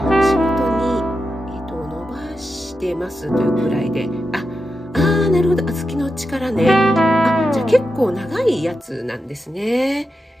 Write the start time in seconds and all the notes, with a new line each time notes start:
0.00 C2 C3 B3 D4
0.06 E4
0.10 G4
0.37 E4
3.29 B2 F3 A3
3.33 D4 B4
4.96 E2 E3 B3 D4 G#4
6.55 A2 E3
6.61 B3 C4
6.67 G4
6.96 E4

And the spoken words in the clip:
足元に、えっと、伸ばしてますというくらいで、あ、あー、なるほど。小豆の力ね。あ、じゃあ結構長いやつなんですね。